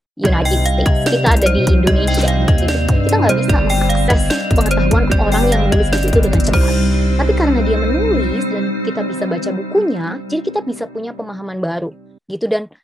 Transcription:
0.23 C2 C3 G3 C4 D#4 C5 D#5, kick, closed hi-hat
0.45 G5, open hi-hat
0.54 C3 G3 D#4 C5
0.66 F5, closed hi-hat
0.86 C3 D#5, kick, closed hi-hat
1.06 D5, snare, closed hi-hat
1.26 C2, kick, closed hi-hat
1.31 closed hi-hat
1.37 closed hi-hat
1.42 closed hi-hat
1.46 C5, closed hi-hat
1.57 C3
1.67 C2, kick, closed hi-hat
1.86 C2 C3 G3 D#4 C5 D#5, kick, closed hi-hat
2.07 G5, closed hi-hat
2.14 C3 G3, snare, closed hi-hat
2.18 D#4 C5, closed hi-hat
2.28 F5, closed hi-hat
2.48 D#2 D#5, kick, closed hi-hat
2.58 closed hi-hat
2.68 D5, snare, closed hi-hat
2.89 G2, kick, closed hi-hat
3.09 closed hi-hat
3.27 C3 G3 D#4 C5, closed hi-hat
3.48 G1 G3 D4 G4 C5 D5, kick, closed hi-hat
3.70 G5, open hi-hat
3.78 G3 G4 C5 D5
3.89 F5, closed hi-hat
4.10 G1 D#5, kick, closed hi-hat
4.30 D5, snare, closed hi-hat
4.51 G1, kick, closed hi-hat
4.56 closed hi-hat
4.61 closed hi-hat
4.66 closed hi-hat
4.71 C5, closed hi-hat
4.91 G1, kick, closed hi-hat
5.10 G1 G3 G4 C5 D5, kick, closed hi-hat
5.32 G5, open hi-hat
5.40 G3 G4 C5 D5
5.52 F5, closed hi-hat
5.72 G1 D#5, kick, closed hi-hat
5.93 D5, snare, closed hi-hat
5.98 closed hi-hat
6.03 closed hi-hat
6.08 closed hi-hat
6.13 G1, kick, closed hi-hat
6.23 closed hi-hat
6.33 G1, kick, closed hi-hat
6.40 closed hi-hat
6.47 C3, closed hi-hat
6.51 C2 G3 C4 D#4 C5, kick, crash
6.56 D#4
6.60 C5

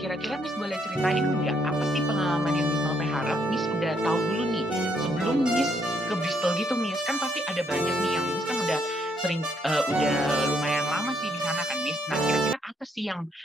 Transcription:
Already playing: D2 D3 F#3 D4 D5
0.16 F#5
0.42 D5
0.70 E5
0.95 F#2 D3 F#3 F#4 F#5
1.33 D2 D3 D4 D5
1.70 D2 D3 D4 D5
2.45 D2 D3 D4 D5
3.20 A1 A2 A3 A4
3.95 A1 A2 A3 A4
4.70 F#2 F#3 F#4 F#5
4.95 D2 D3 D4 D5
5.19 E2 E3 E4 E5
5.45 A#1 D3 F3 A#3 F4 F5
5.82 D5
6.19 D5
6.93 D5
7.69 F2 C3 F3 A3 F4 A4
8.44 A4
9.17 F5
9.41 D5
9.67 E5
9.90 D2 D3 F#3 A3 D4 F#5
10.28 D5
10.65 D5
11.39 D5
12.11 D2 D3 F#3 A3 D4 A4

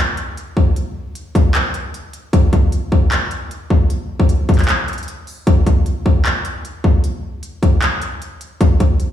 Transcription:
0.17 closed hi-hat
0.37 closed hi-hat
0.57 kick
0.76 closed hi-hat
1.15 closed hi-hat
1.35 kick, closed hi-hat
1.55 clap, closed hi-hat
1.74 closed hi-hat
1.94 closed hi-hat
2.13 closed hi-hat
2.33 kick, closed hi-hat
2.53 kick, closed hi-hat
2.72 closed hi-hat
2.92 kick
3.12 clap, closed hi-hat
3.31 closed hi-hat
3.51 closed hi-hat
3.70 kick
3.90 closed hi-hat
4.20 kick
4.29 closed hi-hat
4.49 kick, closed hi-hat
4.54 closed hi-hat
4.59 clap, closed hi-hat
4.64 closed hi-hat
4.68 clap, closed hi-hat
4.88 closed hi-hat
4.93 closed hi-hat
4.98 closed hi-hat
5.03 closed hi-hat
5.08 closed hi-hat
5.27 open hi-hat
5.47 kick, closed hi-hat
5.66 kick, closed hi-hat
5.86 closed hi-hat
6.06 kick
6.25 clap, closed hi-hat
6.45 closed hi-hat
6.65 closed hi-hat
6.84 kick
7.04 closed hi-hat
7.43 closed hi-hat
7.63 kick, closed hi-hat
7.82 clap, closed hi-hat
8.02 closed hi-hat
8.22 closed hi-hat
8.41 closed hi-hat
8.61 kick, closed hi-hat
8.80 kick, closed hi-hat
9.00 closed hi-hat

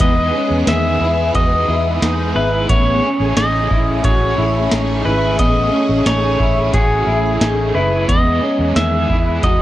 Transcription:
Already playing: G#3 B3 G#4
0.00 E2 E3 G#3 B3 D#4 G#4 D#5, kick, closed hi-hat
0.32 C#4 D#4 G#4
0.38 B3
0.50 E2
0.66 E2 D#3 G#3 B3 E5, snare, closed hi-hat, tambourine
0.72 G#4
1.00 E2 E4 G#4
1.05 B3
1.33 E2 E3 G#3 B3 D#4 F#4 D#5, kick, closed hi-hat
1.37 G#4
1.67 E2 D#4 E4 G#4
1.72 B3
2.00 E2 G#3 B3 D#4, snare, closed hi-hat, tambourine
2.06 G#4
2.34 G#1 D#4 E4 G#4 B4
2.40 B3
2.68 A1 A3 B3 C#4 E4 G#4 C#5, kick, closed hi-hat
3.01 C#4 E4 G#4
3.07 C#4
3.20 A1
3.35 A1 A3 C#4 D#4 E4 D#5, snare, closed hi-hat, tambourine
3.40 G#4
3.69 A1 E4 G#4, kick
3.74 C#4
4.03 A1 A3 C#4 E4 F#4 G#4 C#5, kick, closed hi-hat
4.36 A1 E4 G#4
4.41 C#4
4.69 A1 A3 C#4 D#4 E4, snare, closed hi-hat, tambourine
4.75 G#4
5.03 G#1 E4 G#4 B4
5.09 C#4
5.38 A1 A3 B3 C#4 E4 G#4 D#5, kick, closed hi-hat
5.71 C#4 E4 G#4
5.76 C#4
5.89 A1
6.05 A1 A3 C#4 D#4 E4 C#5, snare, closed hi-hat, tambourine
6.11 G#4
6.39 A1 E4 G#4, kick
6.44 C#4
6.72 A1 A3 C#4 E4 F#4 G#4, kick, closed hi-hat
7.06 A1 E4 G#4
7.12 C#4
7.39 A1 A3 C#4 D#4, snare, closed hi-hat, tambourine
7.44 E4 G#4
7.73 F#1 E4 G#4 B4
7.79 C#4
8.07 E2 E3 G#3 B3 D#4 G#4 D#5, kick, closed hi-hat
8.40 C#4 D#4 G#4
8.46 B3
8.59 E2
8.74 E2 D#3 E3 B3 E5, snare, closed hi-hat, tambourine
8.80 G#4
9.08 E2 E4 G#4, kick
9.13 B3
9.43 E2 E3 B3 D#4 F#4 D#5, kick, closed hi-hat
9.47 G#4

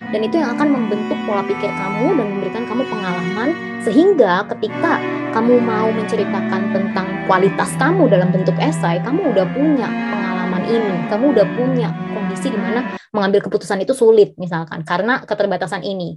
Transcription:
0.04 D2 F#2 B3
0.22 B2
0.41 D3 D4
0.59 F#3
0.75 D3 F#4
0.94 B2
1.12 F#2
1.31 B2 G4
1.48 E2 B2 A4
1.70 D3
1.90 E3
2.09 G3 G4
2.28 F#2 F#4
2.51 A#2
2.72 C#3
2.91 F#3
3.09 C#3 A#3
3.30 A#2
3.50 F#2
3.71 A#2
3.89 C#3
4.10 F#3
4.30 C#3
4.51 A#2
4.68 B2 D3 D4 F#4
4.89 F#4
5.05 D4 E4
5.26 F#4
5.42 B2 F#3 D4
5.63 F#4
5.81 D4 F#4
6.00 F#4
6.15 B2 A3 D4 E4
6.37 F#4
6.55 D4
6.73 F#4
6.88 E2 G3 E4
7.09 G4
7.26 F#3 E4
7.45 D3 G4
7.60 E2 E3 C#4
7.64 E4
7.82 G4
7.99 B3 E4
8.16 G4
8.31 E2 C#4 E4
8.52 G4
8.69 E4
8.87 G4
9.03 F2 F3 D4 F4
9.23 G#4
9.42 B3 F4
9.62 G#4
9.80 F2 A#3 C#4 F4
9.99 G#4
10.18 D4 F4
10.35 G#4
10.52 F2 G#3 F4
10.71 B3 G#4
10.88 A#3 F4
11.04 G#3 G#4
11.22 F#2 F#3 A#3 F#4
11.38 D3 E4
11.56 E3 F#4
11.73 E4
11.88 F#2 F#3 F#4
12.06 E4
12.22 F#4
12.40 E4
12.57 F#2 A#3 C#4 F#4
12.74 G3 E4
12.92 F#3 F#4

